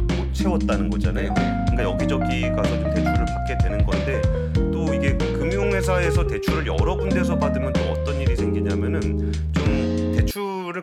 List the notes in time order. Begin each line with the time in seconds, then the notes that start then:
Already playing: F4
0.08 C2, snare, closed hi-hat
0.39 G3 G#3 D#4, closed hi-hat
0.60 closed hi-hat
0.72 A#1, closed hi-hat
0.92 closed hi-hat
1.04 kick, closed hi-hat
1.30 F#5
1.36 G#1 F#3 A#3 C4 F5, snare, closed hi-hat
1.67 kick, closed hi-hat
1.79 D#5
1.99 G1 F3 B3 D#4 D5, closed hi-hat
2.21 F5
2.31 closed hi-hat
2.43 D#5
2.64 D2 D5, snare, closed hi-hat
2.85 D#5
2.95 F3 B3 D#4, snare, closed hi-hat
3.06 F5
3.16 kick, closed hi-hat
3.27 B1, closed hi-hat
3.47 closed hi-hat
3.60 kick, closed hi-hat
3.70 D#5
3.80 kick
3.91 D2 D5, snare, closed hi-hat
4.14 C5
4.23 D#2, kick, closed hi-hat
4.35 B4
4.55 G3 C#4 E4 A#4, kick, closed hi-hat
4.87 C#5, closed hi-hat
5.08 kick
5.19 A#1 A#4, snare, closed hi-hat
5.42 B4
5.51 closed hi-hat
5.63 A#4
5.71 closed hi-hat
5.83 C#2, closed hi-hat
6.03 G#4, closed hi-hat
6.15 kick, closed hi-hat
6.26 G4
6.37 muted fingered electric bass stroke
6.47 C#2, snare, closed hi-hat
6.78 G#4, kick, closed hi-hat
6.99 A#4
7.08 G3 A#3 C4 C5 D5, closed hi-hat
7.12 D#2
7.32 D5
7.42 D#5, closed hi-hat
7.63 D5
7.75 D#2 C5, snare, closed hi-hat
8.07 open hi-hat
8.26 A#4, kick, closed hi-hat
8.38 F2 G#3 D#4 G4 G#4, closed hi-hat
8.70 closed hi-hat
9.02 D#2, closed hi-hat
9.33 closed hi-hat
9.56 snare
9.65 F2 A#3 D#4 G#4 C5, kick, closed hi-hat, crash
9.97 closed hi-hat
10.19 kick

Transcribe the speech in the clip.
못 채웠다는 거잖아요. 네네. 그러니까 여기저기 가서 좀 대출을 받게 되는 건데 또 이게 금융회사에서 대출을 여러 군데서 받으면 또 어떤 일이 생기냐면은 좀 대출을